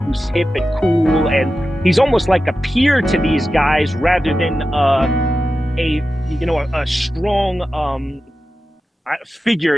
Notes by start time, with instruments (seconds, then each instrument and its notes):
Already playing: grand piano D#3 F#3 G#3 B3 G#4
0.09 fingered electric bass G#1
0.23 fingered electric bass G#1
0.34 fingered electric bass G#2, grand piano B4
0.58 fingered electric bass G#1, grand piano D#5
0.82 fingered electric bass G#2, grand piano F#5
1.05 fingered electric bass F#1, grand piano E3 F#3 G#3 C#4 F#4
1.12 grand piano A#3
1.20 fingered electric bass F#1
1.31 fingered electric bass F#2
1.57 fingered electric bass F#1
1.81 fingered electric bass F#2
2.07 fingered electric bass F#1
2.20 fingered electric bass F#1
2.32 fingered electric bass F#2
2.56 fingered electric bass F#1
2.80 fingered electric bass F#2
3.02 fingered electric bass F#1, grand piano E3 F#3 G#3 C#4 F#4
3.09 grand piano A#3
3.18 fingered electric bass F#1
3.28 fingered electric bass F#2
3.54 fingered electric bass F#1
3.79 fingered electric bass F#2
4.03 fingered electric bass F#1
4.17 fingered electric bass F#1
4.26 fingered electric bass F#2, grand piano E3 F#3 A3 C#4 F#4
4.32 grand piano A#3
4.52 fingered electric bass F#1
4.76 fingered electric bass F#2
4.97 grand piano D#3 A#3 B3
5.01 fingered electric bass B1, grand piano F#4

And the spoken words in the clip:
who's hip and cool, and he's almost like a peer to these guys rather than uh, a you know a, a strong um, figure